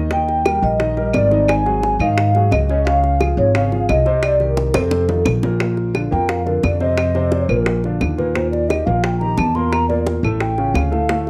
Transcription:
Already playing: D#2
0.11 D#3 D#4 D#5 G5, high bongo
0.29 high bongo
0.45 G3 G4 A#4, high bongo, claves
0.62 A#1 D#5
0.80 D#3 D#4 D#5, high bongo
0.97 G3 G4 A#4, high bongo
1.13 G#1 D5, high bongo, low bongo, claves
1.31 D#3 D#4 D#5, high bongo
1.48 G#5, high bongo, claves
1.66 F#3 F#4 G#4, high bongo
1.83 high bongo
1.99 G#2 D#3 D#4 D#5 F5, claves
2.18 high bongo
2.35 F#3 F#4 G#4, high bongo
2.51 C#2 D#5, high bongo, low bongo, claves
2.69 C#3 C#4 C#5, high bongo
2.85 C#3 C#4 C#5 F5, high bongo
3.04 high bongo
3.21 F3 F4 G#4, high bongo, claves
3.37 G#1 C#5
3.55 C#3 C#4 C#5 F5, high bongo
3.72 F3 F4 G#4, high bongo
3.89 C2 D#5, high bongo, low bongo, claves
4.06 C3 C4 C5, high bongo
4.23 D5, high bongo, claves
4.40 D#3 D#4 G4 A#4, high bongo
4.57 high bongo
4.74 F2 C3 C4 A4 C5, high bongo, claves
4.91 low bongo
5.08 D#3 D#4 F4, low bongo
5.25 A#1, low bongo, claves
5.43 A#2 A#3 A#4, low bongo
5.60 A#2 A#3 A#4, high bongo
5.77 high bongo
5.94 D3 D4 F4, high bongo, claves
6.11 F2 A#2 A#3 A#4 G5
6.29 F5, high bongo
6.46 D3 D4 F4 A#4, high bongo
6.63 F2 D5, high bongo, low bongo, claves
6.80 C3 C4 C5 D#5, high bongo
6.97 high bongo, claves
7.15 C3 C4 C5, high bongo
7.32 high bongo
7.49 A#1 A#2 A#3 A#4, claves
7.66 high bongo
7.84 D3 D4 F4, high bongo
8.01 D#2, high bongo, low bongo, claves
8.18 A#2 A#3 A#4 B4, high bongo
8.35 A#2 A#3 A#4 C5, high bongo
8.51 D5, high bongo
8.68 D#3 D#4 G4 D#5, high bongo, claves
8.86 A#1 A#2 A#3 A#4 F5
9.03 G5, high bongo
9.19 D#3 D#4 G4 A#5, high bongo
9.38 E2 A5, high bongo, low bongo, claves
9.55 A#2 A#3 A#4 C6, high bongo
9.72 A#5, high bongo, claves
9.89 A#2 A#3 A#4 D5, high bongo
10.07 high bongo
10.23 A1 A2 A3 A4, claves
10.40 G5, high bongo
10.58 C#3 C#4 F4, high bongo
10.74 D2 F5, high bongo, low bongo, claves
10.91 A2 A3 A4, high bongo
11.09 A2 A3 A4, high bongo

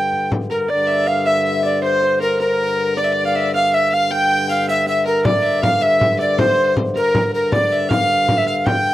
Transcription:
Already playing: G2 D3 A#4 D5 F5 G5
0.13 frame drum
0.32 frame drum
0.50 A#4
0.68 G2 D3 D5
0.87 E5
1.06 F5
1.25 E5
1.45 E5
1.63 D5
1.82 C5
2.03 C5
2.20 A#4
2.40 A#4
2.97 D5
3.04 E5
3.12 D5
3.25 F5
3.35 E5
3.54 F5
3.74 E5
3.92 F5
4.11 G5
4.49 F5
4.68 E5
4.86 E5
5.05 A#4
5.24 G2 D3 D5, frame drum
5.44 E5, frame drum
5.62 F5, frame drum
5.81 E5, frame drum
6.00 E5, frame drum
6.19 D5, frame drum
6.38 C5, frame drum
6.58 frame drum
6.77 frame drum
6.95 A#4, frame drum
7.15 frame drum
7.34 A#4, frame drum
7.52 D5, frame drum
7.72 E5, frame drum
7.89 F5, frame drum
8.29 frame drum
8.37 E5
8.46 F5, frame drum
8.65 G5, frame drum
8.85 frame drum

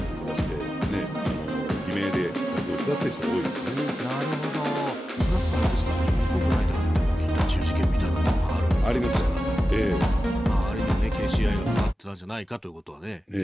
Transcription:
Already playing: D#3 A#3 C4 D#4 F4 G4 D#5, riser
0.06 D#2, closed hi-hat
0.16 D#2, open hi-hat
0.28 D#2 D#4 D#5, closed hi-hat
0.39 kick, snare, closed hi-hat
0.49 D#2, closed hi-hat
0.60 D#2 D#4 D#5, open hi-hat
0.71 D#2, closed hi-hat
0.82 kick, snare, closed hi-hat
0.93 D#2 D#4 D#5, closed hi-hat, mid tom
1.04 D#2, open hi-hat
1.15 D#2 D#4 D#5, closed hi-hat, mid tom
1.26 kick, snare, closed hi-hat
1.37 D#2, closed hi-hat
1.48 D#2 C4 C5, open hi-hat
1.59 D#2, closed hi-hat
1.70 C#3 C#4 C#5, kick, snare, closed hi-hat
1.81 A#1, closed hi-hat
1.92 A#1, snare, open hi-hat
2.03 A#1 C#4 C#5, closed hi-hat
2.14 kick, snare, closed hi-hat
2.25 A#1, closed hi-hat
2.36 A#1 C#4 C#5, snare, open hi-hat
2.47 A#1, closed hi-hat
2.57 kick, snare, closed hi-hat
2.68 A#1 C#4 C#5, closed hi-hat
2.79 A#1, snare, open hi-hat, mid tom
2.90 A#1 C#4 C#5
3.01 kick, snare, closed hi-hat
3.12 A#1, closed hi-hat
3.23 A#1 A#3 A#4, snare, open hi-hat, mid tom
3.34 A#1, closed hi-hat
3.45 C4 C5, kick, snare, closed hi-hat
3.56 A#1, snare, closed hi-hat
3.67 A#1, kick, snare, open hi-hat
3.78 A#1 C4 C5, snare, closed hi-hat
3.89 kick, snare, closed hi-hat
4.00 A#1, snare, closed hi-hat
4.11 A#1 C4 C5, snare, open hi-hat
4.22 A#1, snare, closed hi-hat
4.33 kick, snare, closed hi-hat, swell
4.44 A#1 G#3 G#4, snare, closed hi-hat, mid tom
4.55 A#1, snare, open hi-hat
4.66 A#1 F3 F4, snare, closed hi-hat, mid tom
4.77 snare
4.88 snare
5.09 snare
5.20 D#3 A#3 C4 F4 G4 C5, kick, closed hi-hat, crash, downlifter, shaker
5.31 D#2, closed hi-hat
5.42 D#2, open hi-hat, shaker
5.53 D#2 C4 C5, closed hi-hat, shaker
5.64 kick, clap, closed hi-hat, shaker
5.75 D#2, closed hi-hat
5.86 D#2 C4 C5, open hi-hat, shaker
5.97 D#2, closed hi-hat, shaker
6.08 kick, closed hi-hat, shaker
6.19 D#2 C4 C5, closed hi-hat
6.30 D#2, open hi-hat, mid tom, shaker
6.41 D#2 C4 C5, closed hi-hat, shaker
6.52 kick, clap, closed hi-hat, shaker
6.63 D#2, closed hi-hat
6.74 D#2 G#3 G#4, open hi-hat, mid tom, shaker
6.85 D#2, closed hi-hat, shaker
6.96 D#4 D#5, kick, closed hi-hat, shaker
7.07 D#2, closed hi-hat
7.17 D#2, open hi-hat, shaker
7.28 D#2 D#4 D#5, closed hi-hat, shaker
7.39 kick, clap, closed hi-hat, shaker
7.50 D#2, closed hi-hat
7.61 D#2 D#4 D#5, open hi-hat, shaker
7.72 D#2, closed hi-hat, shaker
7.83 kick, closed hi-hat, shaker
7.94 D#2 D#4 D#5, closed hi-hat, mid tom
8.05 D#2, open hi-hat, shaker
8.16 D#2 D#4 D#5, closed hi-hat, mid tom, shaker
8.27 kick, clap, closed hi-hat, shaker
8.38 D#2, closed hi-hat
8.49 D#2 C4 C5, open hi-hat, shaker
8.60 D#2, closed hi-hat, shaker
8.71 C#3 C4 C#4 C#5, kick, closed hi-hat, shaker
8.82 A#1, closed hi-hat
8.93 A#1, open hi-hat, shaker
9.04 A#1 C#4 C#5, closed hi-hat, shaker
9.15 kick, clap, closed hi-hat, shaker
9.25 A#1, closed hi-hat
9.36 A#1 C#4 C#5, open hi-hat, shaker
9.47 A#1, closed hi-hat, shaker
9.58 kick, closed hi-hat, shaker
9.69 A#1 C#4 C#5, closed hi-hat
9.80 A#1, open hi-hat, mid tom, shaker
9.91 A#1 C#4 C#5, shaker
10.02 kick, clap, closed hi-hat, shaker
10.13 A#1, closed hi-hat
10.24 A#1 A#3 A#4, open hi-hat, mid tom, shaker
10.35 A#1, closed hi-hat, shaker
10.46 C4 C#4 C5, kick, closed hi-hat, shaker
10.57 A#1, closed hi-hat
10.68 A#1, open hi-hat, shaker
10.79 A#1 C4 C5, closed hi-hat, mid tom, shaker
10.90 kick, clap, closed hi-hat, shaker
11.01 A#1, closed hi-hat
11.11 A#1 C4 C5, open hi-hat, shaker
11.22 A#1, closed hi-hat, shaker
11.33 kick, closed hi-hat, shaker
11.44 A#1 G#3 G#4, closed hi-hat, mid tom
11.55 A#1, open hi-hat, shaker
11.66 A#2 F3 F4, closed hi-hat, mid tom, shaker
11.77 kick, clap, closed hi-hat, shaker
11.88 A#1, closed hi-hat

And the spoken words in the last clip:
形でね、あの、偽名で活動したっていう人が多いですね。なるほど。それはやっぱりあれですか、日本国内であっても近代中事件みたいなものがある可能性がと。ええまあ、あれにもね、KCI がかかってたんじゃないかということはね、ええ。